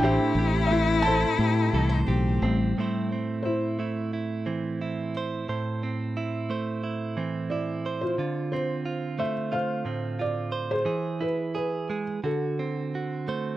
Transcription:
<<
  \new Staff \with { instrumentName = "Felt piano" } { \time 4/4 \key a \minor \tempo 4 = 88 << { g''4 e''8 a''4. r4 | r4 c''2~ c''8 r8 | r2. d''8. c''16~ | c''8 c''4 e''8 f''4 d''8. c''16~ |
c''8 b'8 b'4 a'4. r8 | } \\ { <g' c'' e''>4 e'8 <a' c''>4. r4 | r4 e'2~ e'8 r8 | r2. r8. f'16~ | f'4.~ f'16 r16 c''4.~ c''16 gis'16~ |
gis'4.~ gis'16 r16 fis'2 | } >> }
  \new Staff \with { instrumentName = "Clean electric guitar" } { \time 4/4 \key a \minor << { <a c' g' c''>8 g'8 c'8 c''8 g'8 a'16 c''16 g'8 c'8 | <a c' e' c''>8 c'8 e'8 e'8 e'8 c'8 e'8 c''8 | c''8 c'8 e'8 c''8 e'8 c'8 e'8 c''8 | f'8 c'8 f'8 c''8 f'8 c'8 f'8 c''8 |
gis'8 e'8 gis'8 gis'8 fis'8 c'8 fis'8 c''8 | } \\ { a,4 a4. e4. | a,4. a4 e4. | a,4. a4 e4. | d4. a4 a,4. |
e4. gis8 d4. a8 | } >> }
  \new Staff \with { instrumentName = "Cello" } { \time 4/4 \key a \minor e'2. c'4 | r1 | r1 | r1 |
r1 | }
  \new Staff \with { instrumentName = "Vibraphone" } { \time 4/4 \key a \minor d'8 r4 a2 g8~ | g8 r2. r8 | r1 | r1 |
r1 | }
  \new Staff \with { instrumentName = "Fingered electric bass" } { \clef bass \time 4/4 \key a \minor a,,16 r16 a,,4. a,8 c,8 b,,8 a,,8 | r1 | r1 | r1 |
r1 | }
>>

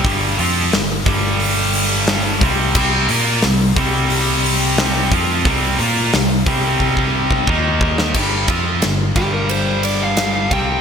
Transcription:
<<
  \new Staff \with { instrumentName = "Lead electric guitar" } { \time 4/4 \key g \minor \tempo 4 = 89 r1 | r1 | r1 | r4. g'16 bes'16 c''8 d''16 f''8. g''8 | }
  \new Staff \with { instrumentName = "Distorted electric guitar" } { \clef bass \time 4/4 \key g \minor <g, d g>8 <f c' f'>8 <g, d>8 <g, d g>2 <c g c'>8 | <c g c'>8 <bes f' bes'>8 <c g>8 <c g c'>2 <f c' f'>8 | <c g c'>8 <bes f' bes'>8 <c g>8 <c g c'>4. <ees bes ees'>4 | <g, d g>8 <f c' f'>8 <g, d>8 <g, d g>2 <c g c'>8 | }
  \new Staff \with { instrumentName = "Picked electric bass" } { \clef bass \time 4/4 \key g \minor g,,8 f,8 g,,8 g,,2 c,8 | c,8 bes,8 c,8 c,2 f,8 | c,8 bes,8 c,8 c,4. ees,4 | g,,8 f,8 g,,8 g,,2 c,8 | }
  \new DrumStaff \with { instrumentName = "Drums" } \drummode { \time 4/4 <hho bd>8 hho8 <hho sn>8 <hho bd>8 hho8 hho8 <hho sn>8 <hho bd>8 | <cymc bd>8 hho8 <hho sn>8 <hho bd>8 hho8 hho8 <hho sn>8 <hho bd>8 | <hho bd>8 hho8 <hho sn>8 <hho bd>8 bd16 bd8 bd16 bd8 bd16 sn16 | <cymc bd>8 <bd cymr>8 <cymr sn>8 <bd cymr>8 cymr8 cymr8 <cymr sn>8 <bd cymr>8 | }
>>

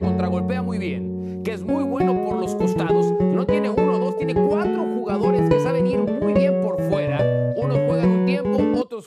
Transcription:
\new Staff \with { instrumentName = "Nylon-string guitar" } { \clef bass \time 6/8 \key fis \minor \tempo 4. = 69 << { fis'4. r4 cis'8 | fis'4 a'8 aes'4 ces''8 | a'4 gis'8 fis'4 gis'8 | b'4 d''8 cis''4 d''8 |
d''4 cis''8 b'4 d'8 | } \\ { <fis, fis a>2. | fis16 gis16 a16 gis16 fis16 e16 f8 fis8 aes8 | fis8. e16 fis16 gis16 a8. gis16 fis16 e16 | d16 e16 fis16 gis16 a16 gis16 fis8. e16 d16 cis16 |
b,8. cis16 d16 e16 fis8. gis16 a16 b16 | } >> }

